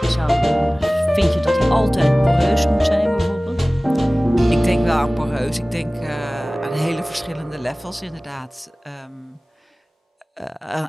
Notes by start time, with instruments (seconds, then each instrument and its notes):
Already playing: grand piano C5
0.02 upright bass A#1, snare, hi-hat pedal
0.28 grand piano F5, snare
0.41 upright bass D2, grand piano D#3 G3 A#3 D4, snare
0.81 upright bass F2, grand piano D#5, brush sweep, snare
1.08 grand piano D5
1.20 upright bass D#2, snare, hi-hat pedal
1.47 grand piano C5, snare
1.60 upright bass A#1, grand piano D#3 G3 A#3 C4, snare, hi-hat pedal
1.99 upright bass C2, grand piano D#3 G3 A#3 D4 D5, brush sweep, snare
2.27 grand piano F5
2.38 upright bass D2, grand piano G3 A#3 D4 D#4, snare, hi-hat pedal
2.78 upright bass D#2, grand piano D#5, snare
3.05 grand piano A#4
3.18 upright bass F2, brush sweep, snare
3.57 upright bass F1, snare, hi-hat pedal
3.84 grand piano D#3 G3 A#3 C4
3.97 upright bass A1, snare
4.25 grand piano A#2
4.34 upright bass A#1, grand piano F3, kick, crash
4.38 grand piano A3 F4
4.50 grand piano D4
4.63 cymbal swell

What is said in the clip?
zou, vind je dat die altijd poreus moet zijn bijvoorbeeld? Ik denk wel aan poreus. Ik denk uh, aan hele verschillende levels inderdaad. Um, uh,